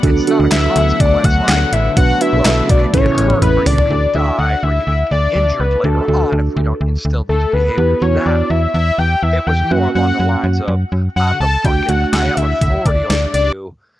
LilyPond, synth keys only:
\new Staff \with { instrumentName = "Synth keys" } { \time 4/4 \key d \major \tempo 4 = 124 <d' fis' a'>8 <d' fis' a'>4 r2 r8 | <d' fis' b'>8 <d' fis' b'>4 r8 <cis' e' a'>4. r8 | <d' fis' a'>8 <d' fis' a'>4 r2 r8 | <d' fis' a'>8 <d' fis' a'>4 r2 r8 |
<b e' g'>8 <b e' fis'>4 r2 r8 | <ais cis' fis'>8 <ais cis' fis'>4 r2 r8 | <a d' fis'>8 <a d' fis'>4 r2 r8 | }